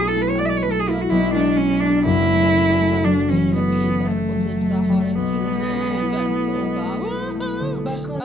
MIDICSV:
0, 0, Header, 1, 3, 480
1, 0, Start_track
1, 0, Tempo, 956938
1, 1042, Time_signature, 3, 2, 24, 8
1, 1042, Tempo, 998336
1, 2002, Tempo, 1096892
1, 2962, Tempo, 1067616
1, 3833, End_track
2, 0, Start_track
2, 0, Title_t, "Cello"
2, 0, Program_c, 0, 42
2, 39, Note_on_c, 0, 69, 66
2, 108, Note_on_c, 0, 71, 61
2, 115, Note_off_c, 0, 69, 0
2, 146, Note_on_c, 0, 73, 63
2, 154, Note_off_c, 0, 71, 0
2, 194, Note_on_c, 0, 74, 66
2, 201, Note_off_c, 0, 73, 0
2, 227, Note_on_c, 0, 76, 61
2, 235, Note_off_c, 0, 74, 0
2, 246, Note_on_c, 0, 74, 56
2, 254, Note_off_c, 0, 76, 0
2, 287, Note_on_c, 0, 73, 62
2, 295, Note_off_c, 0, 74, 0
2, 314, Note_on_c, 0, 71, 65
2, 321, Note_off_c, 0, 73, 0
2, 359, Note_on_c, 0, 69, 59
2, 366, Note_off_c, 0, 71, 0
2, 399, Note_on_c, 0, 68, 58
2, 407, Note_off_c, 0, 69, 0
2, 447, Note_on_c, 0, 64, 65
2, 455, Note_off_c, 0, 68, 0
2, 509, Note_on_c, 0, 66, 62
2, 516, Note_off_c, 0, 64, 0
2, 552, Note_on_c, 0, 64, 83
2, 559, Note_off_c, 0, 66, 0
2, 669, Note_off_c, 0, 64, 0
2, 672, Note_on_c, 0, 62, 73
2, 789, Note_on_c, 0, 61, 74
2, 796, Note_off_c, 0, 62, 0
2, 905, Note_on_c, 0, 62, 74
2, 912, Note_off_c, 0, 61, 0
2, 1029, Note_off_c, 0, 62, 0
2, 1032, Note_on_c, 0, 64, 94
2, 1508, Note_on_c, 0, 62, 71
2, 1515, Note_off_c, 0, 64, 0
2, 1624, Note_on_c, 0, 61, 65
2, 1631, Note_off_c, 0, 62, 0
2, 1749, Note_off_c, 0, 61, 0
2, 1751, Note_on_c, 0, 59, 73
2, 2001, Note_on_c, 0, 57, 65
2, 2007, Note_off_c, 0, 59, 0
2, 2475, Note_on_c, 0, 59, 70
2, 2482, Note_off_c, 0, 57, 0
2, 3685, Note_off_c, 0, 59, 0
2, 3833, End_track
3, 0, Start_track
3, 0, Title_t, "Harp"
3, 0, Program_c, 1, 46
3, 0, Note_on_c, 1, 35, 65
3, 0, Note_on_c, 1, 54, 57
3, 0, Note_on_c, 1, 57, 53
3, 0, Note_on_c, 1, 61, 51
3, 0, Note_on_c, 1, 64, 52
3, 71, Note_off_c, 1, 57, 0
3, 77, Note_on_c, 1, 57, 50
3, 199, Note_on_c, 1, 56, 42
3, 316, Note_off_c, 1, 57, 0
3, 322, Note_on_c, 1, 57, 46
3, 403, Note_off_c, 1, 56, 0
3, 432, Note_off_c, 1, 64, 0
3, 438, Note_on_c, 1, 64, 52
3, 552, Note_off_c, 1, 35, 0
3, 558, Note_on_c, 1, 35, 65
3, 580, Note_off_c, 1, 57, 0
3, 672, Note_on_c, 1, 56, 50
3, 794, Note_off_c, 1, 61, 0
3, 800, Note_on_c, 1, 61, 48
3, 921, Note_on_c, 1, 62, 49
3, 1030, Note_on_c, 1, 30, 58
3, 1034, Note_on_c, 1, 42, 61
3, 1056, Note_off_c, 1, 56, 0
3, 1059, Note_off_c, 1, 35, 0
3, 1060, Note_off_c, 1, 62, 0
3, 1160, Note_on_c, 1, 57, 46
3, 1271, Note_off_c, 1, 61, 0
3, 1277, Note_on_c, 1, 61, 46
3, 1388, Note_off_c, 1, 57, 0
3, 1394, Note_on_c, 1, 57, 49
3, 1426, Note_off_c, 1, 54, 0
3, 1507, Note_on_c, 1, 54, 43
3, 1635, Note_on_c, 1, 52, 42
3, 1752, Note_off_c, 1, 57, 0
3, 1758, Note_on_c, 1, 57, 44
3, 1842, Note_off_c, 1, 52, 0
3, 1878, Note_off_c, 1, 61, 0
3, 1884, Note_on_c, 1, 61, 41
3, 2001, Note_off_c, 1, 57, 0
3, 2006, Note_on_c, 1, 57, 39
3, 2116, Note_off_c, 1, 54, 0
3, 2121, Note_on_c, 1, 54, 38
3, 2236, Note_off_c, 1, 57, 0
3, 2241, Note_on_c, 1, 57, 42
3, 2308, Note_off_c, 1, 64, 0
3, 2357, Note_off_c, 1, 54, 0
3, 2362, Note_on_c, 1, 54, 42
3, 2484, Note_on_c, 1, 35, 48
3, 2490, Note_off_c, 1, 30, 0
3, 2492, Note_off_c, 1, 42, 0
3, 2600, Note_off_c, 1, 57, 0
3, 2605, Note_on_c, 1, 57, 38
3, 2722, Note_off_c, 1, 61, 0
3, 2727, Note_on_c, 1, 61, 41
3, 2853, Note_on_c, 1, 64, 40
3, 2968, Note_off_c, 1, 57, 0
3, 2974, Note_on_c, 1, 57, 36
3, 3094, Note_on_c, 1, 56, 33
3, 3211, Note_off_c, 1, 57, 0
3, 3216, Note_on_c, 1, 57, 38
3, 3295, Note_off_c, 1, 56, 0
3, 3331, Note_off_c, 1, 64, 0
3, 3337, Note_on_c, 1, 64, 37
3, 3444, Note_off_c, 1, 57, 0
3, 3449, Note_on_c, 1, 57, 39
3, 3561, Note_on_c, 1, 50, 34
3, 3683, Note_off_c, 1, 57, 0
3, 3688, Note_on_c, 1, 57, 34
3, 3798, Note_off_c, 1, 50, 0
3, 3804, Note_on_c, 1, 50, 36
3, 3833, Note_off_c, 1, 35, 0
3, 3833, Note_off_c, 1, 50, 0
3, 3833, Note_off_c, 1, 54, 0
3, 3833, Note_off_c, 1, 57, 0
3, 3833, Note_off_c, 1, 61, 0
3, 3833, Note_off_c, 1, 64, 0
3, 3833, End_track
0, 0, End_of_file